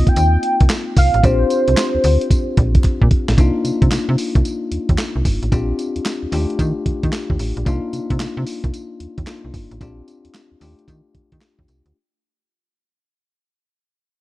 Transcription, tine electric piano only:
0.00 1.19 A#3 medium
0.00 1.20 C4 medium
0.00 1.20 D#4 medium
0.00 1.20 F4 medium
1.23 3.34 C4 medium
1.23 3.34 D4 medium
1.23 3.34 F4 medium
1.23 3.35 G4 medium
3.37 5.48 A#3 medium
3.37 5.48 D4 medium
3.37 5.49 D#4 medium
3.37 5.49 F4 medium
5.52 6.32 C4 medium
5.52 6.31 D4 medium
5.52 6.32 F4 medium
5.52 6.33 G4 medium
6.32 7.63 A3 medium
6.32 7.64 D4 medium
6.32 7.64 F4 medium
6.32 7.65 G4 medium
7.65 9.23 A#3 medium
7.65 9.24 D4 medium
7.65 9.24 D#4 medium
7.65 9.25 F4 medium
9.27 9.81 A#3 medium
9.27 9.80 D4 medium
9.27 9.81 D#4 medium
9.27 9.80 F4 medium
9.81 10.61 C4 medium
9.81 10.60 D4 medium
9.81 10.61 F4 medium
9.81 10.62 G4 medium
10.60 11.92 A3 medium
10.60 11.92 D4 medium
10.60 11.93 F4 medium
10.60 11.93 G4 medium

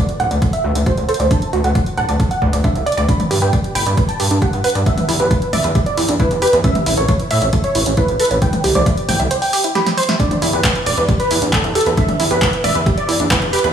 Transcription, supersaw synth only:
0.00 0.11 D5 medium
0.20 0.44 F#5 medium
0.53 0.78 E5 medium
0.86 1.03 C5 medium
1.09 1.25 C5 medium
1.31 1.55 A5 medium
1.64 1.89 F#5 medium
1.98 2.22 A5 medium
2.31 2.56 F#5 medium
2.64 2.81 E5 medium
2.86 3.03 D5 medium
3.09 3.33 B5 medium
3.42 3.67 G5 medium
3.75 4.00 B5 medium
4.09 4.33 A5 medium
4.42 4.58 F#5 medium
4.64 4.81 F#5 medium
4.86 5.11 E5 medium
5.20 5.44 B4 medium
5.53 5.78 E5 medium
5.86 6.11 D5 medium
6.20 6.36 B4 medium
6.42 6.58 B4 medium
6.64 6.89 E5 loud
6.98 7.22 C#5 loud
7.31 7.55 E5 loud
7.64 7.89 C#5 medium
7.97 8.14 B4 medium
8.20 8.36 B4 medium
8.42 8.66 G5 loud
8.75 9.00 D5 medium
9.09 9.33 G5 medium
9.42 9.66 G5 medium
9.75 9.92 B5 medium
9.97 10.14 C6 medium
10.20 10.44 D5 loud
10.53 10.78 B4 medium
10.87 11.11 D5 medium
11.20 11.44 B4 medium
11.53 11.70 A4 medium
11.75 11.92 A4 medium
11.98 12.22 E5 loud
12.31 12.55 B4 medium
12.64 12.89 E5 medium
12.98 13.22 D5 medium
13.31 13.47 B4 medium
13.53 13.69 B4 medium

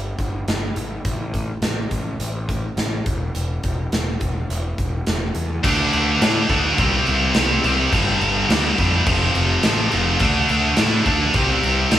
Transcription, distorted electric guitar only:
5.63 6.20 D3 medium
5.63 6.21 A3 medium
5.63 6.21 D4 loud
6.21 6.48 D3 medium
6.21 6.49 A3 loud
6.21 6.49 D4 medium
6.49 6.77 D3 medium
6.49 6.77 A3 medium
6.49 6.77 D4 medium
6.79 7.34 C3 medium
6.79 7.34 G3 loud
6.79 7.35 C4 loud
7.35 7.63 C3 medium
7.35 7.63 G3 medium
7.35 7.63 C4 medium
7.64 7.91 C3 medium
7.64 7.91 G3 medium
7.64 7.91 C4 medium
7.91 8.48 G2 medium
7.91 8.49 D3 medium
7.91 8.49 G3 medium
8.49 8.78 G2 medium
8.49 8.78 D3 medium
8.49 8.78 G3 loud
8.79 9.05 G2 medium
8.79 9.06 D3 medium
8.79 9.06 G3 loud
9.06 9.63 F2 medium
9.06 9.63 C3 medium
9.06 9.63 F3 loud
9.64 9.90 F2 medium
9.64 9.90 C3 medium
9.64 9.91 F3 medium
9.91 10.19 F2 medium
9.91 10.19 C3 medium
9.91 10.19 F3 medium
10.20 10.76 D3 medium
10.20 10.76 A3 medium
10.20 10.76 D4 loud
10.77 11.04 D3 medium
10.77 11.04 A3 medium
10.77 11.04 D4 loud
11.05 11.33 D3 medium
11.05 11.33 A3 medium
11.05 11.33 D4 loud
11.35 11.90 C3 loud
11.35 11.90 G3 loud
11.35 11.91 C4 loud
11.91 11.98 C3 medium
11.91 11.98 G3 medium
11.91 11.98 C4 medium

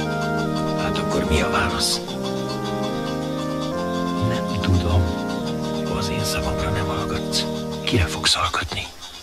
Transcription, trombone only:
0.00 0.44 A#3 soft
0.44 0.87 A#3 soft
0.85 1.24 G#3 soft
1.25 1.66 G3 soft
1.65 2.06 F3 soft
2.07 2.49 G3 soft
2.47 2.91 G#3 soft
2.89 3.43 A#3 soft
3.71 4.15 A3 soft
4.13 5.41 G#3 soft
5.42 8.27 G3 soft

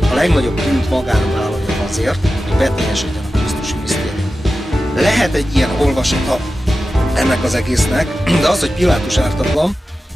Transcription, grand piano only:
0.30 0.80 G3 medium
0.30 0.80 A3 medium
0.30 0.81 D4 medium
0.30 0.81 G4 medium
1.12 1.79 G3 medium
1.12 1.79 B3 medium
1.12 1.80 E4 medium
1.12 1.20 F#4 medium
1.20 1.83 G4 medium
2.50 3.01 G3 medium
2.50 3.01 B3 medium
2.50 3.01 E4 medium
2.50 3.01 A4 medium
3.33 4.00 A3 medium
3.33 4.01 D4 medium
3.33 4.01 F#4 medium
3.33 4.01 A4 medium
4.71 5.22 A3 medium
4.71 5.22 D4 medium
4.71 5.23 F#4 medium
4.71 5.23 A4 medium
5.55 6.22 A3 medium
5.55 6.22 C4 medium
5.55 6.23 E4 medium
5.55 6.23 A4 medium
6.94 7.44 A3 medium
6.94 7.01 B3 medium
6.94 7.45 E4 medium
6.94 7.45 G4 medium
7.01 7.48 C4 medium
7.77 8.44 A3 medium
7.77 8.44 D4 medium
7.77 8.45 G4 medium
7.77 8.45 A4 medium
9.15 9.55 A3 medium
9.15 9.55 D4 medium
9.15 9.55 G4 medium
9.15 9.55 A4 medium

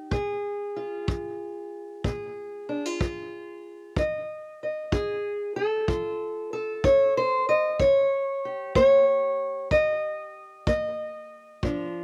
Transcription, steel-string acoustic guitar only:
0.00 0.12 G4 medium
0.11 0.69 A#2 medium
0.11 2.04 G#4 medium
0.76 2.69 F4 medium
1.08 1.65 F3 medium
2.05 2.62 A#2 medium
2.05 3.93 G#4 medium
2.69 2.86 D4 medium
2.86 3.97 F4 soft
3.02 3.59 F3 medium
3.98 4.55 F3 medium
3.98 4.63 D#5 soft
4.63 6.84 D#5 soft
4.92 5.50 F4 medium
4.92 5.56 G#4 medium
5.56 6.52 A4 medium
5.88 6.46 F3 medium
5.88 6.83 F4 soft
6.53 7.49 A4 medium
6.84 7.42 F4 medium
6.84 7.17 C#5 loud
7.17 7.48 C5 loud
7.49 7.80 D#5 medium
7.80 8.38 D#3 medium
7.80 8.75 C#5 loud
8.45 11.60 G4 soft
8.76 9.34 A#3 medium
8.76 9.71 C#5 loud
9.71 10.29 D#3 medium
9.71 10.66 D#5 medium
10.67 11.24 A#3 medium
10.67 11.63 D#5 medium
11.63 12.04 A#2 medium
11.63 12.04 F3 medium
11.63 12.04 D4 medium
11.63 12.04 F4 soft

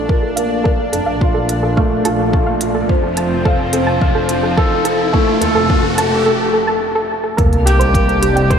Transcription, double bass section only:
0.00 0.71 A#1 loud
0.93 1.02 F1 medium
1.07 1.97 A#1 loud
2.05 2.81 A#1 loud
2.89 5.20 F1 loud
5.41 5.51 D#2 medium
5.55 6.26 F1 loud
7.39 8.58 C2 loud

